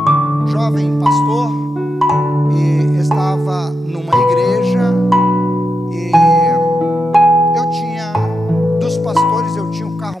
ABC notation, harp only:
X:1
M:6/8
L:1/8
Q:3/8=59
K:D
V:1 name="Harp"
D, A, D3 F | D, A, F A3 | B,, F, D F3 | E, B, E ^G3 |
A,, E, C E3 |]